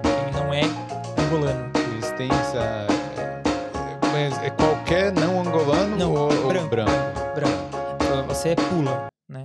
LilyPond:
<<
  \new Staff \with { instrumentName = "Grand piano" } { \time 4/4 \key des \major \tempo 4 = 105 << { r4 <f'' des'''>16 <c'' aes''>16 <aes' f''>16 <f' des''>8 r4. r16 | r1 | r2 r8. <f'' des'''>8 <ees'' c'''>16 <des'' bes''>16 <bes' ges''>16~ | <bes' ges''>16 r2. r8. | } \\ { <des' f' bes' des''>8 <des' f' bes' des''>8 r4 <ees' ges' bes' ees''>8 <ees' ges' bes' ees''>8 <ees' ges' bes' ees''>8 <ees' ges' bes' ees''>8 | <des' f' aes' des''>8 <des' f' aes' ees''>8 <des' f' aes' c''>8 <des' f' aes' ees''>8 <des' f' aes' c''>8 <des' f' aes' des''>8 <des' f' aes' des''>8 <des' f' aes' des''>8 | <des' f' bes' des''>8 <des' f' bes' des''>8 <des' f' bes' des''>8 <des' f' bes' des''>8 <ees' ges' bes' ees''>8 r4. | <des' f' aes' des''>8 <des' f' aes' des''>8 <des' f' aes' des''>8 <des' f' aes' des''>8 <des' f' aes' des''>8 <des' f' aes' des''>8 <des' f' aes' des''>8 <des' f' aes' des''>8 | } >> }
  \new Staff \with { instrumentName = "Picked electric bass" } { \clef bass \time 4/4 \key des \major bes,,8 f,8 bes,,8 bes,,8 ees,8. des,8. c,8 | des,8 aes,,8 des,8 des,8 aes,,8 des4 a,,8 | bes,,8 f,8 bes,,8 bes,,8 ees,8. des,8. c,8 | des,8 aes,,8 des,8. des,16 ees,8. des,8. a,,8 | }
  \new DrumStaff \with { instrumentName = "Drums" } \drummode { \time 4/4 <hh bd sn>8 <hh bd>8 <hh sn>8 hh16 hh16 <hh bd sn>8 <hh bd>8 <hh sn>8 hh8 | <hh bd sn>8 <hh bd>8 <hh sn>8 hh8 <hh bd sn>8 <hh bd>8 <hh sn>8 hh8 | <hh bd sn>8 <hh bd>8 <hh sn>8 hh16 <hh sn>16 <hh bd sn>8 <hh bd>16 hh16 <hh sn>8 hh8 | <hh bd sn>8 <hh bd>8 <hh sn>8 hh8 <hh bd sn>8 <hh bd>8 <hh sn>8 hh8 | }
>>